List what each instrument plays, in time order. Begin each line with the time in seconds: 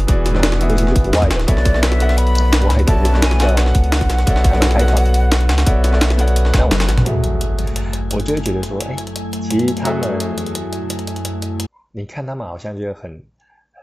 Already playing: grand piano E3 B3 F#4 G#4 D5 E5
0.07 sub bass E1, grand piano E3 B3 F#4 G#4 D5, kick, closed hi-hat
0.26 snare, closed hi-hat
0.34 grand piano E3 B3 F#4 G#4 D5, snare
0.43 snare, closed hi-hat
0.52 snare
0.59 grand piano E3 B3 F#4 G#4 E5, closed hi-hat
0.70 closed hi-hat
0.78 closed hi-hat
0.87 snare
0.96 sub bass F#1, kick, closed hi-hat
1.04 closed hi-hat
1.13 sub bass E2, snare, closed hi-hat
1.22 kick, snare, closed hi-hat
1.30 sub bass D1, snare, closed hi-hat
1.39 snare, closed hi-hat
1.47 sub bass B1, grand piano B3 F#4 A4 C#5 D5 E5, flute D5, kick, closed hi-hat
1.57 snare
1.65 kick, snare, closed hi-hat
1.73 grand piano B3 F#4 A4 C#5 D5 E5, snare
1.82 flute E5, snare, closed hi-hat
1.92 snare
1.98 grand piano B3 F#4 A4 C#5 D5 F#5, closed hi-hat
2.09 snare, closed hi-hat
2.17 flute B5, closed hi-hat
2.27 closed hi-hat
2.35 closed hi-hat
2.53 snare, closed hi-hat
2.62 closed hi-hat
2.70 sub bass C#2, snare, closed hi-hat
2.79 closed hi-hat
2.87 sub bass B1, grand piano B3 F#4 A4 C#5 D5 E5, flute A5, kick, closed hi-hat
3.05 snare, closed hi-hat
3.13 grand piano B3 F#4 A4 C#5 D5 E5, snare
3.22 flute G#5, snare, closed hi-hat
3.31 snare
3.38 grand piano B3 F#4 A4 C#5 D5 F#5, snare, closed hi-hat
3.49 closed hi-hat
3.57 flute F#5, snare, closed hi-hat
3.66 snare
3.75 sub bass C#2, kick, closed hi-hat
3.84 closed hi-hat
3.92 snare, closed hi-hat, open hi-hat
4.01 kick, snare, closed hi-hat
4.10 sub bass B1, snare, closed hi-hat
4.18 snare, closed hi-hat
4.26 sub bass B1, grand piano B3 F#4 A4 C#5 D5 E5, kick, closed hi-hat
4.36 snare
4.44 kick, snare, closed hi-hat
4.52 grand piano B3 F#4 A4 C#5 D5 E5, snare
4.62 snare, closed hi-hat
4.71 snare
4.77 grand piano B3 F#4 A4 C#5 D5 F#5, closed hi-hat
4.88 snare, closed hi-hat
4.97 closed hi-hat
5.06 closed hi-hat
5.14 closed hi-hat
5.32 snare, closed hi-hat
5.41 closed hi-hat
5.49 sub bass C#2, snare, closed hi-hat
5.58 snare, closed hi-hat
5.65 sub bass B1, grand piano B3 F#4 A4 C#5 D5 E5, kick, closed hi-hat
5.84 snare, closed hi-hat
5.92 grand piano B3 F#4 A4 C#5 D5 E5, snare
6.01 snare, closed hi-hat
6.10 snare
6.17 grand piano B3 F#4 A4 C#5 D5 F#5, closed hi-hat
6.27 closed hi-hat
6.36 closed hi-hat
6.45 snare
6.54 sub bass C#2, kick, snare, closed hi-hat
6.71 sub bass F#1, snare, closed hi-hat, high tom
6.80 snare, closed hi-hat
6.89 sub bass A1, snare, closed hi-hat
6.97 snare, closed hi-hat, mid tom
7.04 ambient pad F#2 A3 E4 G#5, grand piano F#3 F#4 G#4 A4 E5, closed hi-hat, impact
7.24 closed hi-hat
7.41 closed hi-hat
7.59 closed hi-hat
7.67 closed hi-hat
7.76 closed hi-hat
7.93 closed hi-hat
8.11 closed hi-hat
8.20 closed hi-hat
8.28 closed hi-hat
8.37 closed hi-hat
8.46 closed hi-hat
8.63 closed hi-hat
8.81 closed hi-hat
8.98 closed hi-hat
9.07 closed hi-hat
9.16 closed hi-hat
9.33 closed hi-hat
9.51 closed hi-hat
9.59 closed hi-hat
9.68 closed hi-hat
9.77 closed hi-hat
9.83 grand piano F#3 F#4 G#4 A4 E5, closed hi-hat
10.03 closed hi-hat
10.20 closed hi-hat
10.38 closed hi-hat
10.46 closed hi-hat
10.55 closed hi-hat
10.73 closed hi-hat
10.90 closed hi-hat
10.99 closed hi-hat
11.07 closed hi-hat
11.16 closed hi-hat
11.25 closed hi-hat
11.42 closed hi-hat
11.60 closed hi-hat